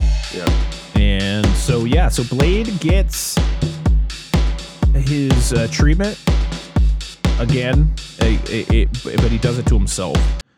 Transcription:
0.23 open hi-hat loud
0.47 kick loud
0.47 snare loud
0.47 closed hi-hat medium
0.60 closed hi-hat medium
0.72 open hi-hat loud
0.96 kick loud
0.96 closed hi-hat medium
1.20 open hi-hat loud
1.44 kick loud
1.44 snare loud
1.44 closed hi-hat medium
1.68 open hi-hat loud
1.68 tambourine loud
1.68 high conga medium
1.81 closed hi-hat medium
1.81 tambourine medium
1.92 kick loud
1.92 closed hi-hat medium
2.16 open hi-hat loud
2.16 tambourine loud
2.30 tambourine soft
2.40 kick loud
2.40 snare loud
2.40 closed hi-hat medium
2.53 closed hi-hat medium
2.65 open hi-hat loud
2.65 tambourine medium
2.78 tambourine medium
2.89 kick loud
2.89 closed hi-hat medium
3.13 open hi-hat loud
3.26 tambourine soft
3.37 kick loud
3.37 snare loud
3.37 closed hi-hat medium
3.62 open hi-hat loud
3.62 tambourine medium
3.62 high conga medium
3.74 closed hi-hat medium
3.74 tambourine medium
3.86 kick loud
3.86 closed hi-hat medium
4.10 open hi-hat loud
4.10 tambourine medium
4.23 tambourine medium
4.34 kick loud
4.34 snare loud
4.47 closed hi-hat medium
4.58 open hi-hat loud
4.58 tambourine medium
4.71 tambourine medium
4.82 kick loud
4.82 closed hi-hat medium
5.07 open hi-hat loud
5.07 tambourine medium
5.20 tambourine soft
5.30 kick loud
5.30 snare loud
5.30 closed hi-hat medium
5.55 open hi-hat loud
5.55 tambourine medium
5.55 high conga medium
5.68 closed hi-hat medium
5.68 tambourine medium
5.79 kick loud
5.79 closed hi-hat medium
5.92 closed hi-hat soft
6.04 open hi-hat loud
6.04 tambourine medium
6.17 tambourine soft
6.27 kick loud
6.27 snare loud
6.27 closed hi-hat medium
6.41 closed hi-hat medium
6.52 snare soft
6.52 open hi-hat loud
6.52 tambourine medium
6.65 closed hi-hat soft
6.65 tambourine soft
6.76 kick loud
6.76 open hi-hat medium
6.89 closed hi-hat soft
7.01 open hi-hat loud
7.01 tambourine medium
7.14 closed hi-hat soft
7.14 tambourine medium
7.25 kick loud
7.25 snare loud
7.25 closed hi-hat medium
7.38 closed hi-hat soft
7.49 open hi-hat loud
7.49 tambourine medium
7.49 high conga medium
7.62 closed hi-hat soft
7.62 tambourine medium
7.73 kick loud
7.73 closed hi-hat medium
7.73 tambourine soft
7.97 open hi-hat loud
7.97 tambourine medium
8.11 tambourine soft
8.21 kick loud
8.21 snare loud
8.21 closed hi-hat medium
8.35 closed hi-hat soft
8.45 open hi-hat loud
8.45 tambourine medium
8.58 tambourine soft
8.70 kick loud
8.70 closed hi-hat medium
8.70 tambourine soft
8.94 open hi-hat loud
8.94 tambourine medium
9.07 tambourine soft
9.18 kick loud
9.18 snare loud
9.18 closed hi-hat medium
9.43 open hi-hat loud
9.43 tambourine loud
9.43 high conga medium
9.55 closed hi-hat soft
9.55 tambourine medium
9.67 kick loud
9.67 closed hi-hat medium
9.91 open hi-hat loud
9.91 tambourine loud
10.04 tambourine medium
10.15 kick loud
10.15 snare loud
10.15 closed hi-hat medium
10.28 closed hi-hat medium

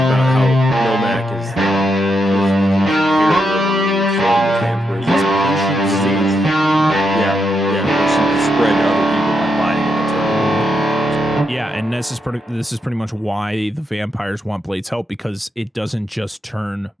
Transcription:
0.00 0.69 C3 medium
0.71 1.12 A#2 loud
1.14 1.48 A#2 medium
1.57 2.85 G2 loud
2.86 3.28 D#3 medium
3.30 4.17 G3 loud
4.19 4.61 A#2 loud
4.63 4.98 A#2 medium
5.07 6.43 G2 loud
6.45 6.89 D#3 medium
6.90 7.83 G2 medium
7.84 11.34 D2 medium
7.84 11.36 A2 loud
7.84 11.38 D3 medium

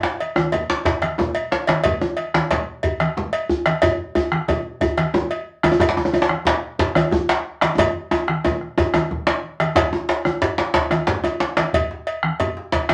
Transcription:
0.03 bombo rim soft
0.03 djembe slap medium
0.19 cowbell soft
0.19 djembe slap soft
0.19 high conga soft
0.36 bombo rim medium
0.36 djembe slap medium
0.36 djembe tone medium
0.36 high conga medium
0.52 cowbell medium
0.52 djembe slap soft
0.52 djembe tone medium
0.52 high conga soft
0.52 low conga medium
0.70 djembe slap medium
0.85 bombo rim soft
0.85 bombo low loud
0.85 cowbell soft
0.85 djembe slap soft
0.85 djembe slap medium
0.85 djembe bass medium
1.02 bombo rim medium
1.02 cowbell soft
1.02 djembe slap medium
1.02 high conga medium
1.18 bombo rim soft
1.18 djembe tone medium
1.18 high conga soft
1.18 low conga medium
1.35 cowbell medium
1.52 bombo rim soft
1.52 djembe slap medium
1.67 bombo rim medium
1.67 cowbell medium
1.67 djembe slap medium
1.67 high conga medium
1.84 bombo rim soft
1.84 bombo low loud
1.84 cowbell medium
1.84 djembe tone medium
1.84 djembe bass medium
1.84 low conga medium
2.01 djembe slap soft
2.01 djembe tone medium
2.01 high conga soft
2.17 bombo rim soft
2.17 cowbell soft
2.17 high conga soft
2.34 bombo rim medium
2.34 djembe slap medium
2.34 high conga medium
2.51 cowbell medium
2.51 djembe slap medium
2.51 high conga soft
2.51 djembe tone medium
2.51 low conga medium
2.83 bombo low loud
2.83 cowbell medium
2.83 djembe bass medium
3.00 bombo rim medium
3.00 cowbell medium
3.00 djembe slap medium
3.00 high conga medium
3.17 djembe tone medium
3.17 low conga medium
3.33 cowbell medium
3.50 djembe bass medium
3.66 bombo rim medium
3.66 cowbell medium
3.66 djembe slap medium
3.66 high conga medium
3.82 bombo rim soft
3.82 bombo low loud
3.82 cowbell medium
3.82 djembe tone medium
3.82 djembe bass medium
3.82 low conga medium
4.00 djembe slap soft
4.15 bombo rim soft
4.15 cowbell soft
4.15 high conga soft
4.15 djembe bass medium
4.32 bombo rim medium
4.32 djembe slap medium
4.32 high conga medium
4.48 cowbell medium
4.48 high conga soft
4.48 djembe tone medium
4.48 low conga medium
4.81 bombo low medium
4.81 cowbell medium
4.81 djembe bass medium
4.98 bombo rim medium
4.98 cowbell medium
4.98 djembe slap medium
4.98 high conga medium
5.14 djembe tone medium
5.14 djembe tone loud
5.14 low conga medium
5.31 cowbell soft
5.63 bombo rim medium
5.63 cowbell medium
5.63 djembe slap medium
5.63 high conga medium
5.63 djembe tone loud
5.72 djembe tone medium
5.80 bombo rim soft
5.80 bombo low loud
5.80 cowbell medium
5.80 djembe tone medium
5.80 djembe bass medium
5.80 low conga medium
5.89 djembe slap medium
5.96 djembe slap soft
5.96 high conga soft
5.96 djembe tone loud
6.05 djembe tone medium
6.13 bombo rim soft
6.13 cowbell soft
6.13 high conga soft
6.13 djembe tone medium
6.22 djembe slap medium
6.29 bombo rim medium
6.29 djembe slap medium
6.29 high conga medium
6.45 cowbell medium
6.45 djembe slap loud
6.45 high conga soft
6.45 djembe tone medium
6.45 low conga medium
6.79 bombo low medium
6.79 cowbell soft
6.79 djembe slap medium
6.79 djembe bass medium
6.95 bombo rim medium
6.95 cowbell medium
6.95 djembe slap medium
6.95 high conga medium
6.95 djembe tone medium
7.11 djembe tone medium
7.11 low conga medium
7.11 djembe bass medium
7.29 cowbell medium
7.29 djembe slap loud
7.61 bombo rim medium
7.61 cowbell medium
7.61 djembe slap medium
7.61 high conga medium
7.78 bombo low loud
7.78 cowbell medium
7.78 high conga soft
7.78 djembe tone medium
7.78 djembe tone loud
7.78 low conga medium
7.78 djembe bass medium
7.95 high conga soft
8.11 cowbell soft
8.11 djembe tone loud
8.11 high conga soft
8.28 bombo rim medium
8.28 djembe slap medium
8.28 high conga medium
8.45 bombo rim soft
8.45 cowbell soft
8.45 djembe tone loud
8.45 low conga medium
8.61 bombo rim soft
8.61 high conga soft
8.78 bombo low loud
8.78 cowbell medium
8.78 djembe tone loud
8.78 djembe bass medium
8.94 bombo rim medium
8.94 cowbell soft
8.94 djembe slap medium
8.94 djembe tone loud
8.94 high conga medium
9.11 bombo rim soft
9.11 low conga medium
9.27 cowbell soft
9.27 djembe slap loud
9.27 djembe slap soft
9.43 high conga soft
9.60 bombo rim medium
9.60 cowbell medium
9.60 djembe slap medium
9.60 high conga medium
9.75 bombo low medium
9.75 cowbell medium
9.75 djembe slap loud
9.75 djembe tone medium
9.75 djembe bass medium
9.75 low conga medium
9.93 djembe slap medium
9.93 djembe tone medium
10.09 cowbell soft
10.09 djembe slap medium
10.25 bombo rim medium
10.25 djembe tone medium
10.25 high conga medium
10.42 cowbell medium
10.42 djembe slap medium
10.42 djembe bass medium
10.58 djembe slap medium
10.74 bombo low medium
10.74 cowbell medium
10.74 djembe slap loud
10.91 bombo rim medium
10.91 cowbell soft
10.91 djembe tone medium
10.91 high conga medium
11.07 bombo rim soft
11.07 djembe slap medium
11.07 high conga soft
11.07 djembe tone medium
11.07 low conga medium
11.07 djembe bass medium
11.24 cowbell soft
11.24 djembe slap soft
11.24 djembe tone medium
11.40 djembe slap medium
11.57 bombo rim medium
11.57 cowbell soft
11.57 djembe slap medium
11.57 high conga medium
11.73 bombo low loud
11.73 cowbell medium
11.73 djembe tone medium
11.73 low conga medium
11.73 djembe bass medium
11.91 djembe slap soft
12.07 cowbell soft
12.23 bombo rim medium
12.23 high conga medium
12.40 cowbell medium
12.40 djembe tone medium
12.40 djembe bass medium
12.40 low conga medium
12.57 djembe slap medium
12.72 bombo low medium
12.72 cowbell medium
12.72 djembe slap medium
12.89 bombo rim medium
12.89 cowbell medium
12.89 djembe slap medium
12.89 high conga medium

